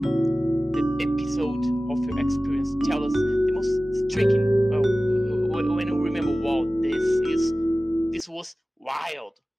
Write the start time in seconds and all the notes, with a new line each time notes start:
0.01 B1 D3 A3 B3 E4 C#5
0.06 F#4
0.74 D4
1.43 B3
2.10 F#1 C#4
2.81 A3 B3 D4 E4
3.14 G1 F#4
4.13 A1 G3 A3 G4
4.19 B3 C#5
4.24 B4
4.84 F#4
5.54 D4
5.89 B3 E4 A4
6.22 E1 E4
6.93 F#4
7.25 E4